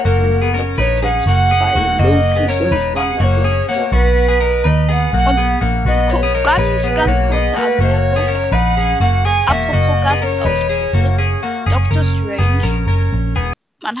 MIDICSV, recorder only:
0, 0, Header, 1, 2, 480
1, 0, Start_track
1, 0, Tempo, 483481
1, 59, Time_signature, 4, 2, 24, 8
1, 13438, End_track
2, 0, Start_track
2, 0, Title_t, "Recorder"
2, 0, Program_c, 0, 74
2, 50, Note_on_c, 0, 70, 77
2, 475, Note_off_c, 0, 70, 0
2, 797, Note_on_c, 0, 73, 92
2, 1012, Note_off_c, 0, 73, 0
2, 1028, Note_on_c, 0, 78, 97
2, 1247, Note_off_c, 0, 78, 0
2, 1267, Note_on_c, 0, 78, 104
2, 1978, Note_on_c, 0, 75, 100
2, 1993, Note_off_c, 0, 78, 0
2, 2459, Note_off_c, 0, 75, 0
2, 2466, Note_on_c, 0, 73, 94
2, 2910, Note_off_c, 0, 73, 0
2, 2943, Note_on_c, 0, 78, 97
2, 3181, Note_on_c, 0, 75, 85
2, 3196, Note_off_c, 0, 78, 0
2, 3213, Note_on_c, 0, 73, 93
2, 3223, Note_off_c, 0, 75, 0
2, 3661, Note_off_c, 0, 73, 0
2, 3668, Note_on_c, 0, 73, 75
2, 3888, Note_off_c, 0, 73, 0
2, 3912, Note_on_c, 0, 71, 86
2, 4639, Note_on_c, 0, 75, 90
2, 4654, Note_off_c, 0, 71, 0
2, 4886, Note_on_c, 0, 78, 91
2, 4901, Note_off_c, 0, 75, 0
2, 5114, Note_off_c, 0, 78, 0
2, 5128, Note_on_c, 0, 78, 84
2, 5536, Note_off_c, 0, 78, 0
2, 5837, Note_on_c, 0, 75, 85
2, 6065, Note_on_c, 0, 73, 92
2, 6080, Note_off_c, 0, 75, 0
2, 6792, Note_off_c, 0, 73, 0
2, 6792, Note_on_c, 0, 73, 75
2, 6832, Note_on_c, 0, 71, 82
2, 6842, Note_off_c, 0, 73, 0
2, 7031, Note_on_c, 0, 73, 77
2, 7046, Note_off_c, 0, 71, 0
2, 7280, Note_on_c, 0, 75, 87
2, 7295, Note_off_c, 0, 73, 0
2, 7511, Note_off_c, 0, 75, 0
2, 7527, Note_on_c, 0, 71, 82
2, 7739, Note_off_c, 0, 71, 0
2, 7764, Note_on_c, 0, 73, 96
2, 8474, Note_on_c, 0, 78, 103
2, 8489, Note_off_c, 0, 73, 0
2, 8943, Note_off_c, 0, 78, 0
2, 8949, Note_on_c, 0, 78, 95
2, 9185, Note_on_c, 0, 80, 106
2, 9199, Note_off_c, 0, 78, 0
2, 9431, Note_on_c, 0, 76, 93
2, 9446, Note_off_c, 0, 80, 0
2, 9665, Note_on_c, 0, 75, 102
2, 9680, Note_off_c, 0, 76, 0
2, 10163, Note_on_c, 0, 73, 91
2, 10178, Note_off_c, 0, 75, 0
2, 11112, Note_off_c, 0, 73, 0
2, 13438, End_track
0, 0, End_of_file